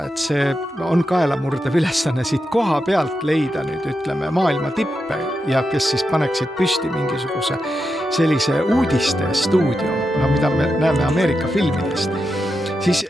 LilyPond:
<<
  \new Staff \with { instrumentName = "Pipe organ" } { \time 6/8 \key e \minor \tempo 4. = 55 << { e'8 fis'8 g'8 a'8 d'8 e'8 | dis'8 e'8 fis'8 g'4. | b'8 cis''8 d''8 e''8 a'8 b'8 | ais'8 b'8 cis''8 d''4. |
b'16 a'16 g'16 a'16 b'16 c''4.~ c''16 | b'16 a'16 b'16 c''16 b'16 a'16 g'16 a'16 b'16 c''16 d''16 e''16 | } \\ { r2. | r2. | fis'16 e'16 d'16 e'16 fis'16 g'4.~ g'16 | fis'16 e'16 fis'16 g'16 fis'16 e'16 d'16 e'16 fis'16 g'16 a'16 b'16 |
g'4. a'4.~ | a'2. | } >> }
  \new Staff \with { instrumentName = "Pipe organ" } { \clef bass \time 6/8 \key e \minor r2. | r2. | r2. | r2. |
<e, e>8 <fis, fis>8 <g, g>8 a8 <d, d>8 <e, e>8 | <dis, dis>8 <e, e>8 <fis, fis>8 <g, g>4. | }
>>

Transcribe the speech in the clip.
et see on kaelamurdev ülesanne siit koha pealt leida nüüd ütleme maailma tippe ja kes siis paneksid püsti mingisuguse sellise uudistestuudio, no mida me näeme Ameerika filmidest siis